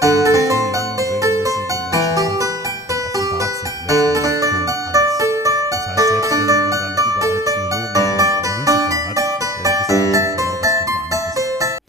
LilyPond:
<<
  \new Staff \with { instrumentName = "Harpsichord" } { \time 4/4 \key g \major \tempo 4 = 62 fis''16 a'16 c''16 fis''16 c''16 a'16 c''16 fis''16 g''16 g'16 b'16 g''16 b'16 g'16 b'16 g''16 | fis''16 a'16 d''16 fis''16 d''16 a'16 d''16 fis''16 d''16 a'16 d''16 fis''16 d''16 a'16 d''16 fis''16 | d''16 <d'' g''>16 b'16 <d'' g''>16 b''16 <d'' g''>16 b'16 <d'' g''>16 e''16 <e'' a''>16 c''16 <e'' a''>16 c'''16 <e'' a''>16 c''16 <e'' a''>16 | }
  \new Staff \with { instrumentName = "Harpsichord" } { \clef bass \time 4/4 \key g \major \tuplet 3/2 { d8 c'8 r8 } r4 e16 r4. r16 | \tuplet 3/2 { d8 d'8 r8 } r4 \tuplet 3/2 { a8 d'8 r8 } r4 | g,16 r8 d'16 r4 g,16 r4. r16 | }
>>